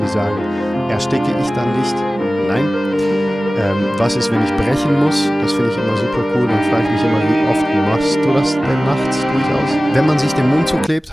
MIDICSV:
0, 0, Header, 1, 5, 480
1, 0, Start_track
1, 0, Tempo, 722892
1, 17, Time_signature, 3, 2, 24, 8
1, 2416, Tempo, 714286
1, 7274, End_track
2, 0, Start_track
2, 0, Title_t, "Violin"
2, 0, Program_c, 0, 40
2, 9, Note_on_c, 0, 72, 45
2, 258, Note_on_c, 0, 63, 44
2, 268, Note_off_c, 0, 72, 0
2, 491, Note_on_c, 0, 65, 43
2, 501, Note_off_c, 0, 63, 0
2, 976, Note_on_c, 0, 68, 51
2, 986, Note_off_c, 0, 65, 0
2, 1450, Note_off_c, 0, 68, 0
2, 1454, Note_on_c, 0, 70, 53
2, 1691, Note_on_c, 0, 72, 54
2, 1701, Note_off_c, 0, 70, 0
2, 1937, Note_on_c, 0, 70, 66
2, 1947, Note_off_c, 0, 72, 0
2, 2417, Note_on_c, 0, 72, 61
2, 2427, Note_off_c, 0, 70, 0
2, 2657, Note_on_c, 0, 70, 61
2, 2667, Note_off_c, 0, 72, 0
2, 2887, Note_off_c, 0, 70, 0
2, 2891, Note_on_c, 0, 67, 57
2, 3132, Note_on_c, 0, 65, 61
2, 3142, Note_off_c, 0, 67, 0
2, 3376, Note_on_c, 0, 67, 70
2, 3386, Note_off_c, 0, 65, 0
2, 3619, Note_on_c, 0, 70, 64
2, 3629, Note_off_c, 0, 67, 0
2, 3853, Note_on_c, 0, 72, 71
2, 3863, Note_off_c, 0, 70, 0
2, 4092, Note_on_c, 0, 70, 62
2, 4102, Note_off_c, 0, 72, 0
2, 4328, Note_off_c, 0, 70, 0
2, 4332, Note_on_c, 0, 67, 74
2, 4570, Note_on_c, 0, 68, 70
2, 4581, Note_off_c, 0, 67, 0
2, 4811, Note_on_c, 0, 67, 72
2, 4821, Note_off_c, 0, 68, 0
2, 5301, Note_on_c, 0, 70, 80
2, 5311, Note_off_c, 0, 67, 0
2, 5535, Note_on_c, 0, 65, 66
2, 5545, Note_off_c, 0, 70, 0
2, 5776, Note_on_c, 0, 67, 71
2, 5786, Note_off_c, 0, 65, 0
2, 7214, Note_on_c, 0, 70, 79
2, 7224, Note_off_c, 0, 67, 0
2, 7274, Note_off_c, 0, 70, 0
2, 7274, End_track
3, 0, Start_track
3, 0, Title_t, "Upright piano"
3, 0, Program_c, 1, 0
3, 0, Control_c, 1, 64, 127
3, 0, Note_on_c, 1, 72, 35
3, 13, Note_on_c, 1, 41, 45
3, 29, Control_c, 1, 64, 0
3, 88, Note_off_c, 1, 72, 0
3, 143, Note_on_c, 1, 56, 37
3, 150, Control_c, 1, 64, 127
3, 256, Note_on_c, 1, 65, 36
3, 332, Note_off_c, 1, 56, 0
3, 383, Note_on_c, 1, 72, 40
3, 449, Note_off_c, 1, 65, 0
3, 498, Note_on_c, 1, 48, 34
3, 573, Note_off_c, 1, 72, 0
3, 622, Note_on_c, 1, 56, 35
3, 691, Note_off_c, 1, 48, 0
3, 745, Note_on_c, 1, 65, 35
3, 813, Note_off_c, 1, 56, 0
3, 861, Note_on_c, 1, 72, 45
3, 935, Note_off_c, 1, 65, 0
3, 1105, Note_on_c, 1, 56, 40
3, 1220, Note_on_c, 1, 65, 37
3, 1245, Note_off_c, 1, 72, 0
3, 1294, Note_off_c, 1, 56, 0
3, 1342, Note_on_c, 1, 72, 40
3, 1411, Note_off_c, 1, 65, 0
3, 1431, Note_off_c, 1, 41, 0
3, 1460, Note_off_c, 1, 72, 0
3, 1460, Note_on_c, 1, 43, 51
3, 1471, Control_c, 1, 64, 0
3, 1581, Control_c, 1, 64, 127
3, 1582, Note_on_c, 1, 55, 43
3, 1693, Note_on_c, 1, 62, 38
3, 1772, Note_off_c, 1, 55, 0
3, 1815, Note_on_c, 1, 70, 45
3, 1887, Note_off_c, 1, 62, 0
3, 1942, Note_on_c, 1, 50, 36
3, 2009, Note_off_c, 1, 70, 0
3, 2062, Note_on_c, 1, 55, 41
3, 2132, Note_off_c, 1, 50, 0
3, 2173, Note_on_c, 1, 62, 45
3, 2252, Note_off_c, 1, 55, 0
3, 2295, Note_on_c, 1, 70, 44
3, 2366, Note_off_c, 1, 62, 0
3, 2534, Note_on_c, 1, 55, 48
3, 2659, Note_on_c, 1, 62, 40
3, 2680, Note_off_c, 1, 70, 0
3, 2728, Note_off_c, 1, 55, 0
3, 2779, Note_on_c, 1, 70, 50
3, 2850, Note_off_c, 1, 62, 0
3, 2871, Note_off_c, 1, 43, 0
3, 2896, Note_on_c, 1, 43, 66
3, 2910, Control_c, 1, 64, 0
3, 2970, Note_off_c, 1, 70, 0
3, 3015, Note_on_c, 1, 55, 49
3, 3027, Control_c, 1, 64, 127
3, 3140, Note_on_c, 1, 62, 44
3, 3208, Note_off_c, 1, 55, 0
3, 3252, Note_on_c, 1, 70, 53
3, 3331, Note_off_c, 1, 62, 0
3, 3377, Note_on_c, 1, 50, 44
3, 3446, Note_off_c, 1, 70, 0
3, 3495, Note_on_c, 1, 55, 49
3, 3568, Note_off_c, 1, 50, 0
3, 3615, Note_on_c, 1, 62, 49
3, 3686, Note_off_c, 1, 55, 0
3, 3735, Note_on_c, 1, 70, 52
3, 3806, Note_off_c, 1, 62, 0
3, 3979, Note_on_c, 1, 55, 50
3, 4101, Note_on_c, 1, 62, 51
3, 4115, Note_off_c, 1, 70, 0
3, 4166, Note_off_c, 1, 55, 0
3, 4212, Note_on_c, 1, 70, 48
3, 4287, Note_off_c, 1, 62, 0
3, 4302, Note_off_c, 1, 43, 0
3, 4331, Note_off_c, 1, 70, 0
3, 4332, Note_on_c, 1, 43, 70
3, 4342, Control_c, 1, 64, 0
3, 4449, Control_c, 1, 64, 127
3, 4452, Note_on_c, 1, 55, 51
3, 4571, Note_on_c, 1, 63, 53
3, 4644, Note_off_c, 1, 55, 0
3, 4697, Note_on_c, 1, 70, 57
3, 4763, Note_off_c, 1, 63, 0
3, 4823, Note_on_c, 1, 51, 51
3, 4886, Note_off_c, 1, 70, 0
3, 4940, Note_on_c, 1, 55, 54
3, 5009, Note_off_c, 1, 51, 0
3, 5061, Note_on_c, 1, 63, 55
3, 5128, Note_off_c, 1, 55, 0
3, 5184, Note_on_c, 1, 70, 56
3, 5249, Note_off_c, 1, 63, 0
3, 5417, Note_on_c, 1, 55, 57
3, 5532, Note_on_c, 1, 63, 52
3, 5563, Note_off_c, 1, 70, 0
3, 5607, Note_off_c, 1, 55, 0
3, 5650, Note_on_c, 1, 70, 55
3, 5725, Note_off_c, 1, 63, 0
3, 5747, Note_off_c, 1, 43, 0
3, 5766, Note_on_c, 1, 36, 72
3, 5772, Note_off_c, 1, 70, 0
3, 5784, Control_c, 1, 64, 0
3, 5883, Control_c, 1, 64, 127
3, 5894, Note_on_c, 1, 55, 55
3, 6013, Note_on_c, 1, 63, 55
3, 6086, Note_off_c, 1, 55, 0
3, 6134, Note_on_c, 1, 72, 53
3, 6205, Note_off_c, 1, 63, 0
3, 6248, Note_on_c, 1, 43, 50
3, 6325, Note_off_c, 1, 72, 0
3, 6368, Note_on_c, 1, 55, 54
3, 6442, Note_off_c, 1, 43, 0
3, 6491, Note_on_c, 1, 63, 54
3, 6563, Note_off_c, 1, 55, 0
3, 6607, Note_on_c, 1, 72, 58
3, 6685, Note_off_c, 1, 63, 0
3, 6853, Note_on_c, 1, 55, 55
3, 6968, Note_on_c, 1, 63, 44
3, 6998, Note_off_c, 1, 72, 0
3, 7048, Note_off_c, 1, 55, 0
3, 7099, Note_on_c, 1, 72, 52
3, 7166, Note_off_c, 1, 63, 0
3, 7188, Note_off_c, 1, 36, 0
3, 7212, Note_on_c, 1, 41, 61
3, 7220, Note_off_c, 1, 72, 0
3, 7230, Control_c, 1, 64, 0
3, 7274, Note_off_c, 1, 41, 0
3, 7274, End_track
4, 0, Start_track
4, 0, Title_t, "Ambient pad"
4, 0, Program_c, 2, 92
4, 0, Note_on_c, 2, 56, 55
4, 0, Note_on_c, 2, 60, 54
4, 0, Note_on_c, 2, 72, 50
4, 1432, Note_off_c, 2, 56, 0
4, 1433, Note_off_c, 2, 60, 0
4, 1433, Note_off_c, 2, 72, 0
4, 1450, Note_on_c, 2, 62, 64
4, 1453, Note_on_c, 2, 55, 55
4, 1455, Note_on_c, 2, 70, 53
4, 4308, Note_off_c, 2, 70, 0
4, 4316, Note_on_c, 2, 70, 64
4, 4318, Note_on_c, 2, 51, 60
4, 4320, Note_on_c, 2, 58, 63
4, 4326, Note_off_c, 2, 62, 0
4, 4327, Note_off_c, 2, 55, 0
4, 5739, Note_off_c, 2, 70, 0
4, 5776, Note_on_c, 2, 72, 67
4, 7187, Note_off_c, 2, 58, 0
4, 7210, Note_on_c, 2, 53, 64
4, 7211, Note_on_c, 2, 65, 65
4, 7213, Note_off_c, 2, 51, 0
4, 7274, Note_off_c, 2, 53, 0
4, 7274, Note_off_c, 2, 65, 0
4, 7274, Note_off_c, 2, 72, 0
4, 7274, End_track
5, 0, Start_track
5, 0, Title_t, "Cello"
5, 0, Program_c, 3, 42
5, 0, Note_on_c, 3, 56, 52
5, 497, Note_off_c, 3, 56, 0
5, 738, Note_on_c, 3, 62, 59
5, 975, Note_on_c, 3, 60, 59
5, 985, Note_off_c, 3, 62, 0
5, 1456, Note_off_c, 3, 60, 0
5, 1461, Note_on_c, 3, 55, 72
5, 2663, Note_on_c, 3, 58, 68
5, 2673, Note_off_c, 3, 55, 0
5, 3380, Note_off_c, 3, 58, 0
5, 4330, Note_on_c, 3, 63, 113
5, 5289, Note_on_c, 3, 62, 98
5, 5299, Note_off_c, 3, 63, 0
5, 5772, Note_off_c, 3, 62, 0
5, 5782, Note_on_c, 3, 60, 96
5, 6493, Note_on_c, 3, 62, 80
5, 6504, Note_off_c, 3, 60, 0
5, 6737, Note_on_c, 3, 60, 84
5, 6747, Note_off_c, 3, 62, 0
5, 7219, Note_on_c, 3, 55, 107
5, 7229, Note_off_c, 3, 60, 0
5, 7274, Note_off_c, 3, 55, 0
5, 7274, End_track
0, 0, End_of_file